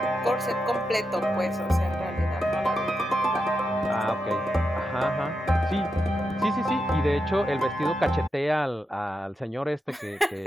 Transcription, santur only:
Already playing: C5 G5 A5 C6
0.03 D#5
0.27 D5
0.50 C5
0.75 D5
1.16 G5
1.23 D#5
1.70 G5
2.41 D#5
2.53 G5
2.65 C6
2.76 D6
2.88 D#6
3.00 D6
3.11 C6
3.24 A5
3.35 G5
3.47 D#5
3.85 D#5
4.08 D5
4.31 C5
4.47 D#5
4.54 D5
5.01 D#5
5.47 G5
5.55 G5
5.63 G5
5.71 G5
5.77 G5
5.85 G5
5.93 G5
5.98 G5
6.06 G5
6.42 C6
6.68 A5
6.92 G5
7.61 C6
7.85 A5
8.08 G5

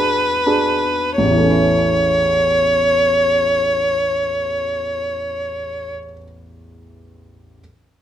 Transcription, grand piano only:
Already playing: D4 F#4 G#4
0.47 D4 F#4 G#4
1.18 A1
1.25 E2
1.31 E3
1.38 A3
1.44 C#4
1.50 E4

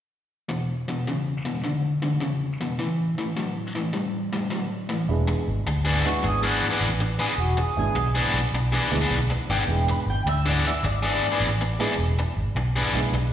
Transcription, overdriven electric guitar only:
0.49 E2 B2
0.88 E2 B2
1.07 E2 C#3
1.45 E2 B2
1.64 E2 D3
2.02 E2 D3
2.20 E2 C#3
2.61 E2 B2
2.79 A2 E3
3.18 A2 E3
3.37 A2 F#3
3.75 A2 E3
3.93 A2 G3
4.33 A2 G3
4.50 A2 F#3
4.89 A2 E3
5.27 muted overdriven electric guitar stroke
5.67 muted overdriven electric guitar stroke
5.85 E3 B3 D4 G#4
6.23 muted overdriven electric guitar stroke
6.43 E3 B3 D4 G#4
6.71 E3 B3 D4 G#4
7.00 muted overdriven electric guitar stroke
7.19 E3 B3 D4 G#4
7.57 muted overdriven electric guitar stroke
7.95 muted overdriven electric guitar stroke
8.15 E3 B3 D4 G#4
8.54 muted overdriven electric guitar stroke
8.72 E3 B3 D4 G#4
9.01 E3 B3 D4 G#4
9.30 muted overdriven electric guitar stroke
9.50 E3 B3 D4 G#4
9.88 muted overdriven electric guitar stroke
10.27 muted overdriven electric guitar stroke
10.46 E3 B3 D4 G#4
10.84 muted overdriven electric guitar stroke
11.03 E3 B3 D4 G#4
11.32 E3 B3 D4 G#4
11.61 muted overdriven electric guitar stroke
11.80 E3 B3 D4 G#4
12.19 muted overdriven electric guitar stroke
12.56 muted overdriven electric guitar stroke
12.76 E3 B3 D4 G#4
13.13 muted overdriven electric guitar stroke

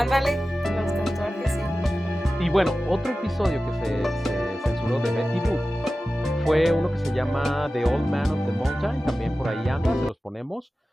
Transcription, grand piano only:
Already playing: E3 B3 D4 B4 C5
0.25 D5
0.65 G3 G#3 D4 E5
1.44 E5
1.84 D5
2.56 B4
2.64 C5
3.44 E5
3.85 C4 D4 A4
4.04 D5
4.64 D5
5.04 A#4
5.44 A#4
5.84 D5
6.24 C5
6.64 B4
7.84 A3 B3 F4
9.84 B3 C4 E4 F4
9.93 G4

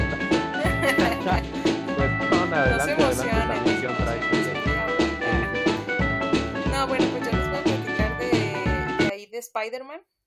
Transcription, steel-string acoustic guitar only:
Already playing: G3
0.00 C#4 G4 A4
0.19 G3 C#4 G4 A4
0.32 A2 E3 G3 C#4 G4 A4
0.53 G3 C#4 G4 A4
0.65 A2 E3 G3 C#4 G4 A4
0.86 G3 C#4 G4 A4
0.98 A2 E3 G3 C#4 G4 A4
1.19 G3 C#4 G4 A4
1.31 G3 C#4 G4 A4
1.53 G3 C#4 G4 A4
1.65 A2 E3 G3 C#4 G4 A4
1.86 G3 C#4 G4 A4
1.98 A2 E3 G3 C#4 G4 A4
2.19 G3 C#4 G4 A4
2.31 A2 E3 G3 C#4 G4 A4
2.53 G3 C#4 G4 A4
2.65 G3 C#4 G4 A4
2.86 G3 C#4 G4 A4
2.99 A2 E3 G3 C#4 G4 A4
3.20 G3 C#4 G4 A4
3.32 D3 A3 D4 F#4 A4
3.53 D4 F#4 A4
3.66 D3 A3 D4 F#4 A4
3.87 D4 F#4 A4
3.99 A3 D4 F#4 A4
4.20 D4 F#4 A4
4.32 D3 A3 D4 F#4 A4
4.53 D4 F#4 A4
4.65 G3 D4 G4 B4
4.87 D4 G4 B4
4.99 G3 D4 G4 B4
5.20 D4 G4 B4
5.32 G3 D4 G4 B4
5.53 D4 G4 B4
5.65 G3 D4 G4 B4
5.87 D4 G4 B4
5.99 A2 E3 G3 C#4 G4 A4
6.20 G3 C#4 G4 A4
6.33 A2 E3 G3 C#4 G4 A4
6.53 G3 C#4 G4 A4
6.66 G3 C#4 G4 A4
6.87 G3 C#4 G4 A4
6.99 A2 E3 G3 C#4 G4 A4
7.20 G3 C#4 G4 A4
7.32 D3 A3 D4 F#4 A4
7.52 D4 F#4 A4
7.65 D3 A3 D4 F#4 A4
7.86 D4 F#4 A4
7.98 A3 D4 F#4 A4
8.20 D4 F#4 A4
8.31 D3 A3 D4 F#4 A4
8.53 D4 F#4 A4
8.66 D3 A3 D4 F#4 A4
8.87 D4 F#4 A4
8.99 D3 A3 D4 F#4 A4

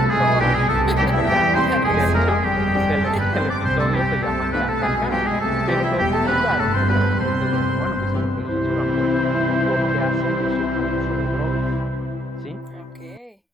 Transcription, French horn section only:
Already playing: A3
0.12 G#3
0.40 G3
0.55 G#3
0.70 A3
0.99 G3
1.13 E3
1.29 G3
1.57 C4
1.87 G#3
2.16 A#3
2.30 G#3
2.45 G3
3.06 A3
3.21 B3
3.36 C4
3.52 D4
3.66 C4
3.81 A3
3.95 G3
4.23 A3
4.53 B3
4.68 A3
4.82 G#3
5.12 G3
5.26 G#3
5.40 A3
5.68 G3
5.83 E3
5.98 G3
6.14 A3
6.27 B3
6.58 A3
6.73 C4
6.88 B3
7.19 C4
8.47 C4

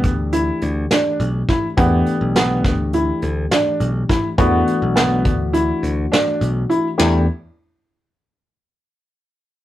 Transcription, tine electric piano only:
Already playing: E3 A3 D4 G4
1.77 E3 A3 D4 G4
4.38 E3 A3 D4 F#4
6.98 E3 A3 D4 G4

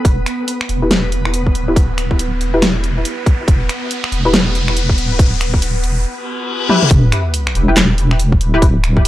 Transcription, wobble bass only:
0.05 E1
0.69 E1
1.55 D1
2.41 E1
3.48 E1
4.12 E1
4.98 D1
5.84 E1
6.91 E1
7.55 E1
8.41 D1

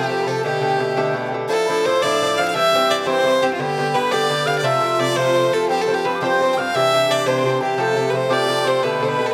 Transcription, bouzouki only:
Already playing: G4
0.09 C3 F3 A3 G4
0.26 C3 F3 A3 G4
0.44 B2 D3 A3 G4
0.61 B2 D3 A3 G4
0.78 B2 D3 A3 G4
0.96 B2 D3 A3 G4
1.13 B2 D3 A3 G4
1.32 B2 D3 A3 G4
1.48 A2 F3 D4 E4
1.68 A2 F3 D4 E4
1.85 A2 F3 D4 E4
2.03 A2 F3 D4 E4
2.21 A2 F3 D4 E4
2.38 A2 F3 D4 E4
2.54 G2 E3 C4 G4
2.73 G2 E3 C4 G4
2.90 G2 E3 C4 G4
3.06 G2 E3 C4 G4
3.23 G2 E3 C4 G4
3.42 G2 E3 C4 G4
3.59 G2 D3 B3 G4
3.77 G2 D3 B3 G4
3.94 G2 D3 B3 G4
4.11 G2 D3 B3 G4
4.28 G2 D3 B3 G4
4.45 G2 D3 B3 G4
4.63 C3 F3 A3 F4
4.81 C3 F3 A3 F4
4.99 C3 F3 A3 F4
5.16 C3 F3 A3 F4
5.35 C3 F3 A3 F4
5.51 C3 F3 A3 F4
5.69 G2 F3 C4 G4
5.87 G2 F3 C4 G4
6.04 G2 F3 C4 G4
6.21 G2 F3 C4 G4
6.40 G2 F3 C4 G4
6.57 G2 F3 C4 G4
6.75 C3 E3 D4 G4
6.92 C3 E3 D4 G4
7.09 C3 E3 D4 G4
7.26 C3 E3 D4 G4
7.43 C3 E3 D4 G4
7.61 C3 E3 D4 G4
7.78 C3 F3 A3 G4
7.95 C3 F3 A3 G4
8.12 C3 F3 A3 G4
8.29 C3 F3 A3 G4
8.47 C3 F3 A3 G4
8.64 C3 F3 A3 G4
8.82 B2 D3 A3 G4
9.00 B2 D3 A3 G4
9.17 B2 D3 A3 G4

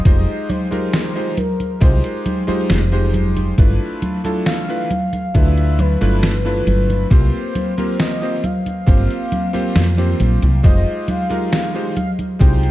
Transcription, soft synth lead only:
Already playing: D#5
0.49 C5
1.37 A#4
1.82 C5
4.46 F5
5.35 E5
5.79 B4
7.12 C5
8.01 D#5
8.44 F5
10.65 D#5
11.09 F5
11.97 F5
12.40 G5

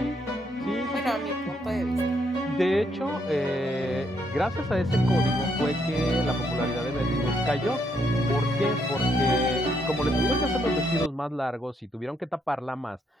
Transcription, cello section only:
Already playing: B3
0.27 A3
0.45 B3
0.61 C#4
1.12 D4
1.30 C#4
1.63 B3
2.35 C#4
2.71 G3
3.08 F#3
4.91 F#3
5.06 G3
5.42 F#3
5.59 E3
5.92 D3
6.09 F#3
6.26 D3
6.43 E3
6.61 D3
6.93 C#3
7.27 F#3
7.44 E3
7.61 D3
7.95 C#3
8.80 E3
8.96 F#3
9.13 G3
9.47 F#3
9.65 E3
9.98 D3
10.14 G3
10.48 F#3
10.65 E3
10.97 D3

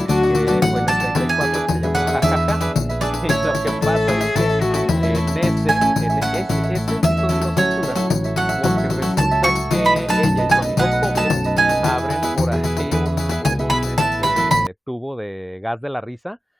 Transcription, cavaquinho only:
0.08 D4 A4 D5 F#5
0.23 A4 D5 F#5
0.35 D4 A4 D5 F#5
0.47 D4 A4 D5 F#5
0.75 A4 D5 F#5
0.88 D4 A4 D5 F#5
1.15 D4 G#4 B4 E5
1.42 D4 G#4 B4 E5
1.54 D4 G#4 B4 E5
1.83 G#4 B4 E5
1.95 D4 G#4 B4 E5
2.07 G#4 B4 E5
2.22 D4 G#4 B4 E5
2.36 G#4 B4 E5
2.48 D4 G#4 B4 E5
2.60 D4 G#4 B4 E5
2.89 G#4 B4 E5
3.01 D4 G#4 B4 E5
3.29 E4 A4 C#5 E5
3.54 E4 A4 C#5 E5
3.67 E4 A4 C#5 E5
3.95 A4 C#5 E5
4.07 E4 A4 C#5 E5
4.21 A4 C#5 E5
4.35 E4 A4 C#5 E5
4.49 A4 C#5 E5
4.62 E4 A4 C#5 E5
4.74 E4 A4 C#5 E5
5.03 A4 C#5 E5
5.15 E4 A4 C#5 E5
5.43 E4 A4 C#5 E5
5.69 E4 A4 C#5 E5
5.81 E4 A4 C#5 E5
6.09 A4 C#5 E5
6.21 E4 A4 C#5 E5
6.35 A4 C#5 E5
6.50 E4 A4 C#5 E5
6.64 A4 C#5 E5
6.76 E4 A4 C#5 E5
6.88 E4 A4 C#5 E5
7.17 A4 C#5 E5
7.29 E4 A4 C#5 E5
7.56 F#4 A4 C#5 E5
7.83 F#4 A4 C#5 E5
7.96 F#4 A4 C#5 E5
8.25 A4 C#5 E5
8.36 F#4 A4 C#5 E5
8.49 A4 C#5 E5
8.63 F#4 A4 C#5 E5
8.77 A4 C#5 E5
8.90 F#4 A4 C#5 E5
9.02 F#4 A4 C#5 E5
9.31 A4 C#5 E5
9.43 F#4 A4 C#5 E5
9.71 D#4 A4 B4 D#5
9.97 D#4 A4 B4 D#5
10.09 D#4 A4 B4 D#5
10.38 A4 B4 D#5
10.50 D#4 A4 B4 D#5
10.64 A4 B4 D#5
10.78 D#4 A4 B4 D#5
10.92 A4 B4 D#5
11.04 D#4 A4 B4 D#5
11.16 D#4 A4 B4 D#5
11.45 A4 B4 D#5
11.57 D#4 A4 B4 D#5
11.85 E4 G#4 B4 E5
12.11 E4 G#4 B4 E5
12.23 E4 G#4 B4 E5
12.52 G#4 B4 E5
12.64 E4 G#4 B4 E5
12.77 G#4 B4 E5
12.92 E4 G#4 B4 E5
13.06 B4 E5
13.18 E4 G#4 B4 E5
13.30 E4 G#4 B4 E5
13.59 G#4 B4 E5
13.72 E4 G#4 B4 E5
13.99 E4 A4 B4 E5
14.25 E4 A4 B4 E5
14.38 E4 A4 B4 E5

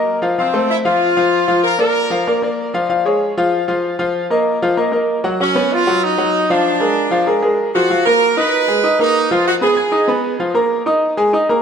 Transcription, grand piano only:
Already playing: A#3 A#4 D#5
0.22 F3 F4 F5
0.38 F3 F4 F5
0.54 A3 A4 C5
0.85 F3 F4 F5
1.17 F3 F4 F5
1.48 F3 F4 F5
1.78 A#3 A#4 D5
2.10 F3 F4 F5
2.27 A#3 A#4 D5
2.42 A#3 A#4 D5
2.74 F3 F4 F5
2.89 F3 F4 F5
3.05 G#3 G#4 C#5
3.37 F3 F4 F5
3.68 F3 F4 F5
3.99 F3 F4 F5
4.30 A#3 A#4 D#5
4.62 F3 F4 F5
4.77 A#3 A#4 D#5
4.92 A#3 A#4 D#5
5.24 F#3 F#4 F#5
5.40 F#3 F#4 F#5
5.55 B3 B4 C#5
5.87 F#3 F#4 F#5
6.18 F#3 F#4 F#5
6.50 F3 F4 F5
6.80 G#3 G#4 A#4
7.11 F3 F4 F5
7.27 G#3 G#4 A#4
7.43 G#3 G#4 A#4
7.75 F3 F4 F5
7.90 F3 F4 F5
8.07 A#3 A#4 A#5
8.37 D#4 D#5 D#6
8.68 G#3 G#4 G#5
8.84 D#4 D#5 D#6
8.99 A#3 A#4 A#5
9.31 F3 F4 F5
9.61 B3 B4 B5
9.76 G#4 G#5 G#6
9.92 D#4 D#5 D#6
10.08 B3 B4 B5
10.39 F3 F4 F5
10.54 A#3 A#4 A#5
10.86 D#4 D#5 D#6
11.17 G#3 G#4 G#5
11.33 D#4 D#5 D#6
11.49 A#3 A#4 A#5

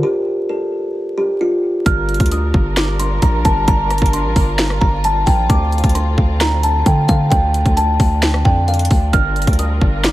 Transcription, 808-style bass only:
1.86 G1
2.20 D2
2.54 G1
3.22 A#1
3.45 G1
3.68 G1
4.02 G1
4.25 A1
4.36 G1
4.81 G1
5.27 A#1
5.50 D2
5.84 D2
6.18 D2
6.86 D3
7.09 D3
7.32 D2
7.66 D2
8.00 D2
8.45 F2
8.91 D2
9.13 G1
9.47 D2
9.81 G1

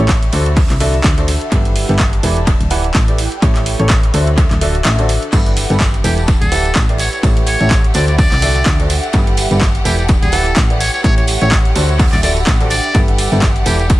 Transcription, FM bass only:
0.00 A1
0.33 D2
0.70 C2
1.04 D2
1.52 G1
1.89 G1
2.23 E1
2.61 D1
2.95 A1
3.42 A1
3.79 A1
4.14 D2
4.51 D1
4.85 A1
5.33 G1
5.70 G1
6.04 E1
6.42 D1
6.76 A1
7.23 A1
7.61 A1
7.95 D2
8.32 C2
8.66 D2
9.14 G1
9.51 G1
9.85 E1
10.22 D1
10.57 A1
11.04 A1
11.42 A1
11.76 D2
12.13 D1
12.47 A1
12.95 G1
13.32 G1
13.66 E1

